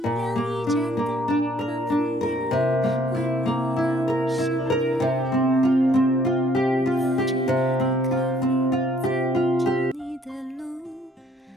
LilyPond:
\new Staff \with { instrumentName = "Nylon-string guitar" } { \time 4/4 \key bes \major \tempo 4 = 97 bes,8 bes8 d'8 bes8 d'8 bes'8 d'8 bes'8 | c8 bes8 e'8 bes8 e'8 bes'8 e'8 bes'8 | c8 c'8 f'8 c'8 f'8 g'8 f'8 g'8 | c8 c'8 f'8 c'8 f'8 g'8 f'8 g'8 | }